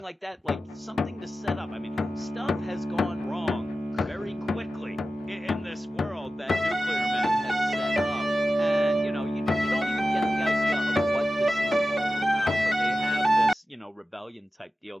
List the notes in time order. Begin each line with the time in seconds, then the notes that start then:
0.48 D2, frame drum
0.98 frame drum
1.23 frame drum
1.48 frame drum
1.73 frame drum
1.98 frame drum
2.49 frame drum
2.74 frame drum
2.98 frame drum
3.24 frame drum
3.48 frame drum
3.98 frame drum
4.24 frame drum
4.48 frame drum
4.74 frame drum
4.98 frame drum
5.24 frame drum
5.49 frame drum
5.74 frame drum
5.99 frame drum
6.25 frame drum
6.49 D2 E5, frame drum
6.71 F#5
7.00 frame drum
7.23 A5, frame drum
7.49 F#5, frame drum
7.73 E5, frame drum
7.96 D5, frame drum
8.48 frame drum
8.98 frame drum
9.23 frame drum
9.48 E5, frame drum
9.81 F#5
9.98 G5, frame drum
10.22 frame drum
10.46 E5, frame drum
10.72 F#5, frame drum
10.96 D5, frame drum
11.20 D5
11.48 E5
11.71 D5, frame drum
11.97 F#5
12.21 G5, frame drum
12.47 D2 E5, frame drum
12.72 F#5
12.97 frame drum
13.25 A5
13.47 F#5, frame drum